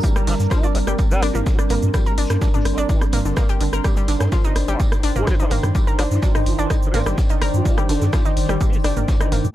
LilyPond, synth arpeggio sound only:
\new Staff \with { instrumentName = "Synth arpeggio sound" } { \time 4/4 \key c \dorian \tempo 4 = 126 g16 g16 d16 r16 f16 d'16 r16 g16 g16 r16 d'16 bes16 r16 d'16 bes16 r16 | g16 bes'16 d'16 r16 d'16 d'16 r16 d'16 d'16 r16 bes16 d16 bes16 g'16 d16 bes'16 | g16 g16 d16 r16 f16 ees'16 r16 g16 g16 r16 d'16 bes16 r16 ees'16 bes16 r16 | g16 bes'16 d'16 r16 d'16 ees'16 r16 d'16 ees'16 r16 bes16 g16 r16 ees'16 bes'16 r16 |
g16 g16 d16 r16 f16 ees'16 r16 g16 g16 r16 d'16 bes16 r16 ees'16 bes16 r16 | }